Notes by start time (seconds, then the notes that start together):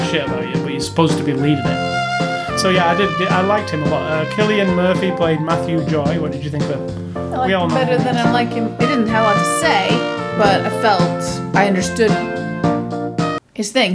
Already playing: F2 A#2 A#4
0.00 D4 F4 G4 C5, clap, closed hi-hat, tambourine
0.26 A#1 G2 D4 F4 G4 A#4, kick, closed hi-hat, tambourine
0.41 snare
0.54 A#1 D4 F4 G4 A#4, snare, closed hi-hat, tambourine
0.82 G1, kick, closed hi-hat, tambourine
1.09 G1 D4 F4 G4 A#4, snare, clap, closed hi-hat, tambourine
1.37 F1 F2 F5, closed hi-hat, tambourine
1.52 G1
1.65 F1 F2 C4 F4 A4 C5, kick, snare, closed hi-hat, tambourine
1.91 C2, closed hi-hat, tambourine
2.20 C4 F4 A4 C5, snare, clap, closed hi-hat, tambourine
2.47 F1 D2 C4 F4 A4 D5, kick, closed hi-hat, tambourine
2.62 snare
2.75 C4 F4 A4 C5, snare, closed hi-hat, tambourine
3.02 A1, kick, closed hi-hat, tambourine
3.30 G1 C4 F4 A4 D5, snare, clap, closed hi-hat, tambourine
3.57 G1 C5, closed hi-hat, tambourine
3.85 F1 F2 C4 F4 A4 D#5, kick, snare, closed hi-hat, tambourine
4.12 C2, closed hi-hat, tambourine
4.40 C4 F4 A4 C5, snare, clap, closed hi-hat, tambourine
4.67 F2 C4 F4 A4 C5 A#5, kick, closed hi-hat, tambourine
4.95 A1 C4 F4 A4 C5 A5, snare, closed hi-hat, tambourine
5.10 G5
5.22 A1, kick, closed hi-hat, tambourine
5.37 A5
5.50 F1 C4 F4 A4 C5 F5, snare, clap, tambourine
5.68 mid tom
5.78 F1 D2 D5, tambourine
5.87 snare
5.92 G1
6.05 F1 F2 C4 F4 A4 C5, kick, snare, closed hi-hat, tambourine
6.32 F1, closed hi-hat, tambourine
6.60 A1 C4 F4 A4 C5, snare, clap, closed hi-hat, tambourine
6.88 G1 F2, kick, closed hi-hat, tambourine
7.15 F1 C4 F4 A4 D5
7.44 tambourine
7.57 G1
7.70 A1 A5 C6, clap, tambourine
7.83 F5 A5
7.97 A1 D#5 G5, snare, tambourine
8.11 D5 F5, snare
8.24 A#1 A#2 D4 F4 A#4 D5 F5, kick, snare, crash, tambourine
8.51 D4 F4 A#4 D5 F5, closed hi-hat, tambourine
8.79 D2 D4 F4 A#4 D5 D#5 F5, snare, clap, closed hi-hat, tambourine
9.07 C2 F2 D5, kick, closed hi-hat, tambourine
9.35 D4 F4 A#4 D5 F5, snare, closed hi-hat
9.49 muted fingered electric bass stroke
9.62 A#1 F3 D4 A#4, kick, closed hi-hat, tambourine
9.88 A#3 D4 F4 A#4 D5 F5, snare, clap, closed hi-hat, tambourine
10.17 A#1 A4, closed hi-hat, tambourine
10.31 A#1
10.44 A#1 F2 A#2 C4 F4 A4 C5 F5, kick, snare, closed hi-hat, tambourine
10.71 C4 F4 A4 C5 D#5, closed hi-hat, tambourine
10.99 A1 C4 F4 A4 C5 F5, snare, clap, closed hi-hat, tambourine
11.26 C2 F2, kick, closed hi-hat, tambourine
11.54 C4 F4 A4 C5 F5, snare, closed hi-hat
11.69 muted fingered electric bass stroke
11.81 F2 A3 F4 C5, kick, closed hi-hat, tambourine
12.09 D#2 A3 C4 F4 A4 C5 F5, snare, clap, closed hi-hat, tambourine
12.36 A1 D2, closed hi-hat, tambourine
12.63 A#1 A#2 D4 F4 A#4 D5 F5, kick, snare, closed hi-hat, tambourine
12.91 D4 F4 A#4 D5 F5, closed hi-hat, tambourine
13.18 D2 D4 F4 A#4 D5 D#5 F5, snare, clap, closed hi-hat, tambourine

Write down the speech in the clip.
a shit about you, but you're supposed to be leading it. So yeah, I did. I liked him a lot. Uh, Cillian Murphy played Matthew Joy. What did you think of him? I liked We all him better than. I like him. I didn't have a lot to say, but I felt I understood his thing.